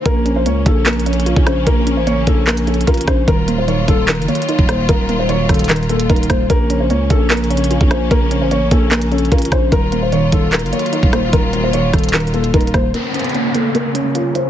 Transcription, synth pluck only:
X:1
M:4/4
L:1/8
Q:1/4=149
K:Bbm
V:1 name="Synth pluck"
B, D B, B, B, D F D | B, D B, B, B, D F D | E, B, E, E, E, B, E B, | E, B, E, E, E, B, E B, |
B, D B, B, B, D F D | B, D B, B, B, D F D | E, B, E, E, E, B, E B, | E, B, E, E, E, B, E B, |
B, D B, B, B, D F D |]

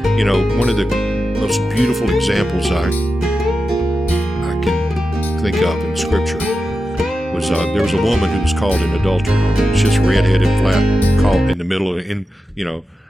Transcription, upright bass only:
X:1
M:4/4
L:1/16
Q:"Swing 16ths" 1/4=104
K:Ab
V:1 name="Upright bass" clef=bass
A,,,8- A,,,2 A,,,2 B,,,2 C,,2 | D,,8- D,,2 D,,2 E,,2 D,,2 | E,,8- E,,2 E,,2 F,,2 D,,2 | E,,8 E,,2 E,,2 D,,2 G,,,2 |
A,,,3 A,,,3 A,,,6 F,,,2 C,,2 |]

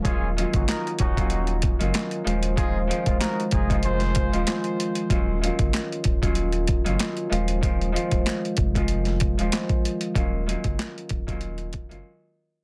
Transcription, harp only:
X:1
M:4/4
L:1/16
Q:"Swing 16ths" 1/4=95
K:Ebdor
V:1 name="Harp"
[E,G,B,DF]2 [E,G,B,DF]4 z [E,G,B,DF]4 [E,G,B,DF]3 [E,F,A,CF]2 | [E,F,A,CF]2 [E,F,A,CF]4 z [E,F,A,CF]3 z [E,F,A,CF]4 z | [E,G,B,DF]2 [E,G,B,DF]4 z [E,G,B,DF]4 [E,G,B,DF]3 [E,F,A,CF]2 | [E,F,A,CF]2 [E,F,A,CF]4 z [E,F,A,CF]3 z [E,F,A,CF]4 z |
[E,G,B,DF]2 [E,G,B,DF]4 z [E,G,B,DF]4 [E,G,B,DF] z4 |]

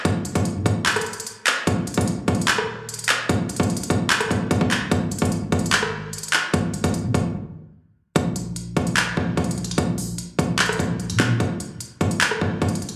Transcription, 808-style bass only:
X:1
M:4/4
L:1/16
Q:1/4=148
K:Ebdor
V:1 name="808-style bass" clef=bass
F,,,3 F,,,2 =A,, F,,,2 z8 | E,,,3 E,,,3 E,,,8- E,,,2 | E,,,3 E,,,2 F,,, E,,,4 E,,,2 E,,,4 | A,,,2 G,,, A,,,3 A,,,6 z4 |
A,,,3 A,,,2 C, A,,,2 z8 | B,,,6 B,,,4 B,,,2 B,,,4 | B,,,4 z2 B,,,4 B,,,3 B,, B,,2 | F,,,2 E,,, F,,, z2 F,,,2 z2 F,,,2 F,,,2 z2 |]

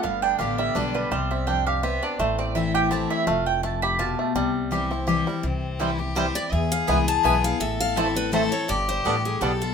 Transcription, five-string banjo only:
X:1
M:3/4
L:1/8
Q:"Swing" 1/4=166
K:C
V:1 name="Five-string banjo"
B, D G G, D G, | G, C D G C D | A, C E G C E | A,2 A, G F A, |
G,2 G C G G, | z2 [G,CE] z [G,CE] z | z2 [^G,B,E] z [G,B,E] z | z2 [A,CE] z [A,CE] z |
z2 [G,B,D] z [G,B,D] z |]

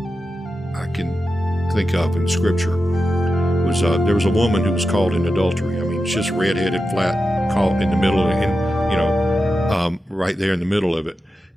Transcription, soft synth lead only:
X:1
M:4/4
L:1/8
Q:1/4=74
K:Flyd
V:1 name="Soft synth lead"
g f f a2 z2 g | f3 d c3 f- | f _e c2 d3 e |]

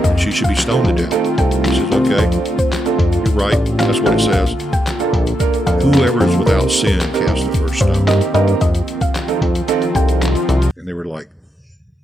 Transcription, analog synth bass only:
X:1
M:4/4
L:1/8
Q:1/4=112
K:Fmix
V:1 name="Analog synth bass" clef=bass
F,, z2 F,, z C,,2 C,, | F,, z2 F,, z A,,,2 A,,, | B,,, z2 B,,, z F,,2 F,, | C,, z2 C,, z G,,2 G,, |
F,, z2 F,, z C,,2 C,, |]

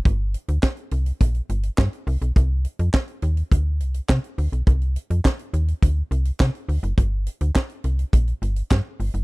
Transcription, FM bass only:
X:1
M:4/4
L:1/16
Q:1/4=104
K:Cdor
V:1 name="FM bass" clef=bass
G,,,3 D,, z2 C,,2 B,,,2 G,,,2 G,, z C,, =B,,, | C,,3 F,, z2 E,,2 D,,2 C,,2 C, z D,, =B,,, | C,,3 F,, z2 E,,2 D,,2 C,,2 C, z D,, ^F,,, | G,,,3 D,, z2 C,,2 B,,,2 G,,,2 G,, z G,,, ^F,,, |]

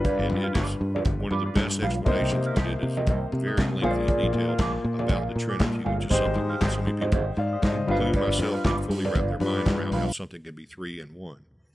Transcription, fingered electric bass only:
X:1
M:4/4
L:1/16
Q:"Swing 16ths" 1/4=118
K:Gphr
V:1 name="Fingered electric bass" clef=bass
z G,,, G,,2 G,,,2 G,,2 G,,,2 G,,2 G,,2 =B,,,2 | C,, C,, C,2 C,,2 C,2 C,,2 C,2 C,2 B,,,2- | B,,, B,,, B,,2 B,,,2 B,,2 B,,,2 B,,2 B,,2 G,,,2 | A,,, A,,, A,,2 A,,,2 A,,2 A,,,2 A,,2 A,,2 G,,,2- |
G,,, G,,, G,,2 G,,,2 G,,2 G,,,2 G,,2 G,,2 =B,,,2 |]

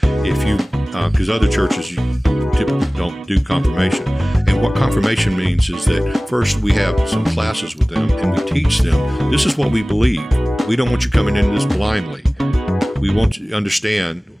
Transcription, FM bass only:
X:1
M:4/4
L:1/16
Q:1/4=108
K:C#m
V:1 name="FM bass" clef=bass
C,,2 C,,2 z C,, z G,,,2 z B,,,2 z2 B,,,2 | C,,2 z C, C,,2 z2 C, C, z F,, z C,, F,,, G,,, | A,,,2 A,,,2 z A,,, z =G,,,2 z A,,,2 z2 G,,,2 | A,,,2 z A,, E,,2 z2 A,, A,, z F,, z E,, A,,, B,,, |
C,,2 C,,2 z C,, z G,,,2 z B,,,2 z2 B,,,2 | C,,2 z C, C,,2 z2 C, C, z F,, z C,, F,,, G,,, |]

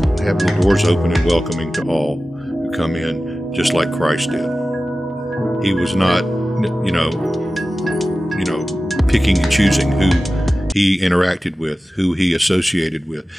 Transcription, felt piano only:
X:1
M:4/4
L:1/8
Q:"Swing 16ths" 1/4=134
K:C#m
V:1 name="Felt piano"
[E,DFG]3 [E,DFG]4- [E,DFG] | [C,B,Ed]3 [C,B,Ed]4- [C,B,Ed] | [C,B,Ed]3 [C,B,Ed]4- [C,B,Ed] | [B,,A,E]3 [B,,A,E]4- [B,,A,E] |
[E,DFG]3 [E,DFG]4- [E,DFG] | [C,B,DE]3 [C,B,DE]4- [C,B,DE] |]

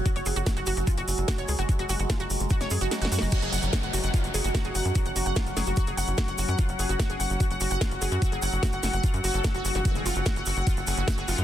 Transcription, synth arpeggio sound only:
X:1
M:4/4
L:1/16
Q:1/4=147
K:F#m
V:1 name="Synth arpeggio sound"
F c G F F F F F ^E F z2 F c G F | F F F F ^E F z2 F c G F F F F F | F G f z F f F f ^E z G F F G f z | F f F f ^E z G F F G f z F f F f |
^E z G F F G f z F f F f E z G F | F G f z F f F f ^E z F A A F F F | F G ^E z F f F f E z G F F G E z |]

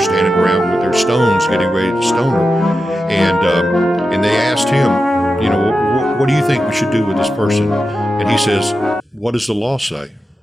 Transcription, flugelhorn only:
X:1
M:2/4
L:1/16
Q:1/4=107
K:Bbm
V:1 name="Flugelhorn"
=A4 F2 A2 | B2 c2 B4 | =G2 z4 B2 | c2 F2 E4 |
D4- D3/2 =A/2 G2 | [K:Db] A2 G2 F2 E2- | E4 z2 F2 | A2 A2 F2 G2 |]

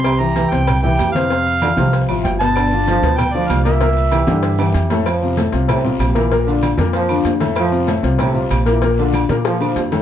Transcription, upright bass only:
X:1
M:4/4
L:1/8
Q:1/4=192
K:F
V:1 name="Upright bass" clef=bass
C,,3 C,,3 F,,2- | F,,3 C,,2 A,,, G,,,2- | G,,,3 D,,3 C,,2- | C,,3 G,,3 F,,2- |
F,,3 C,,3 B,,,2- | B,,,3 F,,3 F,,2- | F,,3 C,,3 B,,,2- | B,,,3 B,,3 F,,2 |]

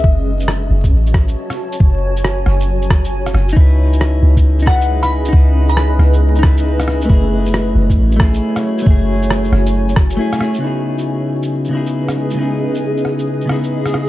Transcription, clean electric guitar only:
X:1
M:4/4
L:1/8
Q:"Swing 16ths" 1/4=136
K:C#m
V:1 name="Clean electric guitar"
z8 | z8 | [DEB]4- [DEB] [DEB]3 | [DEB]4- [DEB] [DEB]3 |
[A,EG]4- [A,EG] [A,EG]3 | [A,EG]4- [A,EG] z [A,EG] [A,EG] | [C,B,DEG]4- [C,B,DEG] [C,B,DEG]3 | [C,B,DEG]4- [C,B,DEG] [C,B,DEG]3 |]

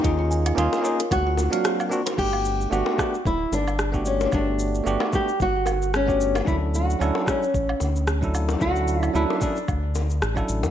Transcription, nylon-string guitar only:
X:1
M:4/4
L:1/16
Q:"Swing 16ths" 1/4=112
K:Ddor
V:1 name="Nylon-string guitar"
_E4 F4 ^F6 z2 | [K:Glyd] G4 F4 E2 D4 C2 | D6 G2 F4 C3 z | E2 F4 C8 z2 |
F4 E2 D8 z2 |]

